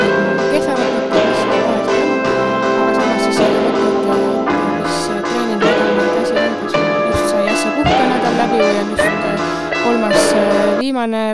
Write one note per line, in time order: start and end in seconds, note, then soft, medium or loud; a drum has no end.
0.00 1.09 A1 medium
0.00 0.23 A2 medium
0.00 0.24 G3 medium
0.00 0.38 G#3 medium
0.00 0.38 A#3 medium
0.00 0.29 C4 medium
0.00 0.24 C4 medium
0.00 0.38 C#4 medium
0.00 0.29 E4 medium
0.00 0.24 E4 medium
0.00 0.39 F4 medium
0.00 0.29 G4 medium
0.00 0.29 B4 medium
0.00 2.95 C5 medium
0.00 kick loud
0.00 closed hi-hat medium
0.37 4.45 G3 medium
0.37 4.45 A3 medium
0.37 0.66 C4 medium
0.37 4.45 C4 medium
0.37 0.66 E4 soft
0.37 4.45 E4 medium
0.37 0.66 G4 soft
0.37 0.66 B4 medium
0.37 closed hi-hat medium
0.74 1.03 C4 soft
0.74 1.03 E4 soft
0.74 1.03 G4 soft
0.74 1.03 B4 medium
0.74 snare soft
0.74 closed hi-hat medium
1.11 2.22 B1 medium
1.11 1.40 C4 medium
1.11 1.36 C4 soft
1.11 1.40 E4 medium
1.11 1.36 E4 medium
1.11 1.40 G4 medium
1.11 1.41 B4 medium
1.11 1.50 C5 medium
1.11 snare loud
1.11 closed hi-hat medium
1.17 1.37 G3 soft
1.48 1.77 C4 medium
1.48 1.77 E4 medium
1.48 1.77 G4 medium
1.48 1.60 A4 medium
1.48 1.77 B4 medium
1.48 1.87 D5 medium
1.48 closed hi-hat medium
1.87 2.16 C4 medium
1.87 2.16 E4 medium
1.87 1.97 E4 medium
1.87 2.16 G4 medium
1.87 1.98 A4 medium
1.87 2.16 B4 medium
1.87 3.04 C5 medium
1.87 closed hi-hat medium
2.24 3.34 C2 medium
2.24 2.48 A2 medium
2.24 2.49 G3 medium
2.24 2.53 C4 medium
2.24 2.49 C4 medium
2.24 2.53 E4 medium
2.24 2.49 E4 medium
2.24 2.53 G4 medium
2.24 2.53 B4 medium
2.24 kick loud
2.24 closed hi-hat medium
2.61 2.90 C4 medium
2.61 2.86 C4 soft
2.61 2.90 E4 soft
2.61 2.86 E4 medium
2.61 2.91 G4 soft
2.61 2.90 B4 medium
2.61 closed hi-hat medium
2.66 2.87 G3 soft
2.97 3.27 C4 medium
2.97 3.27 E4 medium
2.97 3.27 G4 medium
2.97 3.27 B4 medium
2.97 closed hi-hat medium
3.03 3.38 A4 medium
3.35 4.46 D2 medium
3.35 3.65 C4 medium
3.35 3.65 E4 medium
3.35 3.60 E4 soft
3.35 3.65 G4 medium
3.35 3.65 B4 medium
3.35 snare medium
3.35 closed hi-hat medium
3.39 3.62 G3 soft
3.39 3.61 C4 soft
3.73 3.97 A2 medium
3.73 3.98 G3 medium
3.73 4.02 C4 soft
3.73 4.02 E4 soft
3.73 4.02 G4 soft
3.73 4.03 B4 medium
3.73 closed hi-hat medium
3.77 3.99 C4 medium
3.77 3.99 E4 medium
4.10 4.39 C4 medium
4.10 4.40 E4 medium
4.10 4.40 G4 soft
4.10 4.40 B4 medium
4.10 kick medium
4.10 closed hi-hat medium
4.46 4.72 E3 medium
4.46 8.95 F3 medium
4.46 4.76 D4 medium
4.46 8.95 D4 medium
4.46 8.95 E4 medium
4.46 4.76 F4 medium
4.46 4.77 G#4 medium
4.46 8.95 G#4 medium
4.46 4.77 B4 medium
4.46 kick loud
4.46 closed hi-hat medium
4.50 5.59 E2 medium
4.50 4.73 G#3 medium
4.50 4.73 D4 medium
4.50 4.74 F4 medium
4.84 5.14 D4 medium
4.84 5.14 F4 medium
4.84 5.14 G#4 medium
4.84 5.14 B4 medium
4.84 closed hi-hat medium
5.23 5.52 D4 medium
5.23 5.52 F4 soft
5.23 5.52 G#4 soft
5.23 5.52 B4 medium
5.23 closed hi-hat medium
5.61 6.71 F2 medium
5.61 5.86 G#3 soft
5.61 5.90 D4 soft
5.61 5.85 D4 soft
5.61 5.90 F4 soft
5.61 5.85 F4 soft
5.61 5.90 G#4 soft
5.61 6.39 B4 medium
5.61 5.90 B4 medium
5.61 snare loud
5.61 closed hi-hat medium
5.97 6.26 D4 soft
5.97 6.27 F4 soft
5.97 6.26 G#4 soft
5.97 6.27 B4 medium
5.97 closed hi-hat medium
6.35 6.64 D4 soft
6.35 6.64 F4 soft
6.35 6.64 G#4 soft
6.35 6.64 B4 medium
6.35 6.46 D5 medium
6.35 kick medium
6.35 closed hi-hat medium
6.74 7.84 D2 medium
6.74 6.98 E3 medium
6.74 6.98 G#3 medium
6.74 7.02 D4 soft
6.74 7.02 F4 soft
6.74 7.02 G#4 soft
6.74 7.03 B4 medium
6.74 7.47 D5 medium
6.74 kick loud
6.74 closed hi-hat medium
6.78 6.99 D4 medium
6.78 6.99 F4 medium
7.12 7.36 G#3 soft
7.12 7.40 D4 soft
7.12 7.36 D4 soft
7.12 7.40 F4 soft
7.12 7.35 F4 medium
7.12 7.40 G#4 soft
7.12 7.41 B4 soft
7.12 closed hi-hat medium
7.47 7.78 D4 medium
7.47 7.78 F4 soft
7.47 7.78 G#4 soft
7.47 7.79 B4 medium
7.47 7.87 E5 loud
7.47 closed hi-hat medium
7.84 8.96 F2 medium
7.84 8.14 D4 medium
7.84 8.14 F4 soft
7.84 8.10 F4 soft
7.84 8.14 G#4 soft
7.84 8.14 B4 medium
7.84 8.64 G5 medium
7.84 closed hi-hat medium
7.89 8.11 G#3 soft
7.89 8.11 D4 soft
7.89 snare loud
8.25 8.47 E3 soft
8.25 8.48 G#3 medium
8.25 8.53 D4 soft
8.25 8.48 D4 soft
8.25 8.53 F4 soft
8.25 8.48 F4 medium
8.25 8.53 G#4 soft
8.25 8.53 B4 soft
8.25 closed hi-hat medium
8.60 8.91 D4 soft
8.60 8.91 F4 soft
8.60 8.91 G#4 soft
8.60 8.91 B4 medium
8.60 8.70 D5 medium
8.60 closed hi-hat medium
8.99 10.09 E2 medium
8.99 9.23 E3 medium
8.99 9.23 G#3 medium
8.99 10.81 D4 medium
8.99 9.28 D4 medium
8.99 9.23 D4 medium
8.99 10.81 E4 medium
8.99 10.81 F4 medium
8.99 9.28 F4 medium
8.99 10.81 G#4 medium
8.99 9.28 G#4 medium
8.99 9.28 B4 medium
8.99 9.71 E5 medium
8.99 kick loud
8.99 closed hi-hat medium
9.03 9.24 F4 medium
9.37 9.66 D4 medium
9.37 9.66 F4 soft
9.37 9.66 G#4 soft
9.37 9.66 B4 medium
9.37 closed hi-hat medium
9.72 10.02 D4 medium
9.72 10.03 F4 soft
9.72 10.03 G#4 soft
9.72 10.03 B4 medium
9.72 10.08 E5 medium
9.72 closed hi-hat medium
10.11 10.81 D2 medium
10.11 10.41 D4 medium
10.11 10.41 F4 soft
10.11 10.41 G#4 soft
10.11 10.41 B4 medium
10.11 10.81 D5 medium
10.11 closed hi-hat medium
10.15 10.37 G#3 soft
10.15 10.36 D4 soft
10.15 10.36 F4 soft
10.15 snare medium
10.50 10.78 D4 medium
10.50 10.78 F4 soft
10.50 10.78 G#4 soft
10.50 10.79 B4 medium
10.50 closed hi-hat medium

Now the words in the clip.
nagu kehvemalt, mõtled, mis siis valesti on. aga samas siis jälle mõtled, et mis treeningnädal meil käsil on, kas just sai äsja puhkenädal läbi või on just äh, kolmas viimane